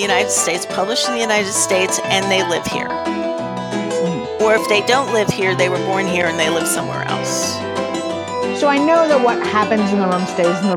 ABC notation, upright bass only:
X:1
M:4/4
L:1/8
Q:"Swing" 1/4=178
K:Ephr
V:1 name="Upright bass" clef=bass
G,,,4 D,,4 | A,,,4 E,,,4 | E,,4 B,,,4 | E,,4 B,,,4 |
C,,4 G,,,4 | C,,4 G,,,4 | G,,,4 D,,4 | G,,,4 D,,4 |]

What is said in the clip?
United States, published in the United States, and they live here. Mm-hmm. Or if they don't live here, they were born here and they live somewhere else. So I know that what happens in the room stays in the